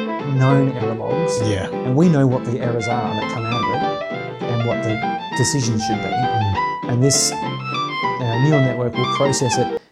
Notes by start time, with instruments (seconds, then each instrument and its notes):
Already playing: upright bass D2
0.08 violin E4
0.19 upright bass B1, steel-string acoustic guitar D3 A3 C4 F#4 A4, violin A4
0.38 violin C5
0.49 upright bass C2, steel-string acoustic guitar D3 A3 C4 F#4 A4, violin B4
0.69 violin A4
0.80 upright bass D2, steel-string acoustic guitar D3 A3 C4 F#4 A4, violin F#4
1.00 violin B4
1.10 upright bass G2, steel-string acoustic guitar D3 F3 B3 D4 G4
1.40 upright bass F2, steel-string acoustic guitar D3 F3 B3 D4 G4
1.70 upright bass G2, steel-string acoustic guitar D3 F3 B3 D4 G4
2.00 upright bass G#2, steel-string acoustic guitar D3 F3 B3 D4 G4
2.30 upright bass A2, steel-string acoustic guitar E3 G3 C4 E4 A4
2.60 upright bass E2, steel-string acoustic guitar E3 G3 C4 E4 A4
2.80 violin F5
2.90 upright bass D2, steel-string acoustic guitar D3 A3 C4 F#4 A4, violin F#5
3.08 violin A5, muted upright bass stroke
3.20 upright bass A1, steel-string acoustic guitar D3 A3 C4 F#4 A4, violin C6
3.38 violin E6, muted upright bass stroke
3.50 upright bass G1, steel-string acoustic guitar D3 F3 B3 D4 G4, violin D6
3.63 violin B5
3.74 violin G5
3.80 upright bass A1, steel-string acoustic guitar D3 F3 B3 D4 G4, violin D5
3.98 violin E5, muted upright bass stroke
4.10 upright bass B1, steel-string acoustic guitar D3 F3 B3 D4 G4
4.15 violin F5
4.30 violin A4
4.40 upright bass D2, steel-string acoustic guitar D3 F3 B3 D4 G4, violin D5
4.61 violin F5
4.70 upright bass C2, steel-string acoustic guitar C3 G3 A#3 E4 G4, violin E5
4.89 violin F5
5.01 upright bass F2, steel-string acoustic guitar C3 G3 A#3 E4 G4, violin G5
5.20 violin A5
5.31 upright bass E2, steel-string acoustic guitar C3 G3 A#3 E4 G4, violin A#5
5.61 upright bass A2, steel-string acoustic guitar C3 G3 A#3 E4 G4
5.80 violin G5
5.92 upright bass G2, steel-string acoustic guitar D3 F3 B3 D4 G4, violin F5
6.12 violin F#5
6.22 upright bass F#2, steel-string acoustic guitar D3 F3 B3 D4 G4, violin G5
6.41 violin A5
6.52 upright bass F2, steel-string acoustic guitar D3 F3 B3 D4 G4, violin B5
6.82 upright bass E2, steel-string acoustic guitar D3 F3 B3 D4 G4
7.02 violin E5
7.13 upright bass D2, steel-string acoustic guitar D3 F3 C4 D4 A4, violin F5
7.32 violin A5
7.41 upright bass C2, steel-string acoustic guitar D3 F3 C4 D4 A4
7.46 violin C6
7.62 violin E6
7.72 upright bass G1, steel-string acoustic guitar D3 F3 B3 D4 G4, violin D6
7.91 violin C6
8.01 upright bass B1, steel-string acoustic guitar D3 F3 B3 D4 G4, violin B5
8.22 violin A5
8.32 upright bass C2, steel-string acoustic guitar C3 G3 A#3 E4 G4, violin A#5
8.52 violin E5
8.62 upright bass A#1, steel-string acoustic guitar C3 G3 A#3 E4 G4
8.93 upright bass C2, steel-string acoustic guitar C3 G3 A#3 E4 G4, violin C6
9.04 violin D6
9.15 violin C6
9.22 upright bass D2, steel-string acoustic guitar C3 G3 A#3 E4 G4, violin A#5
9.42 violin A5
9.52 upright bass E2, steel-string acoustic guitar C3 G3 A#3 E4 G4, violin G5
9.71 violin A#4, muted upright bass stroke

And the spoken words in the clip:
known error logs, Yeah. and we know what the errors are that come out of it and what the decisions should be. Hmm. And this uh, neural network will process it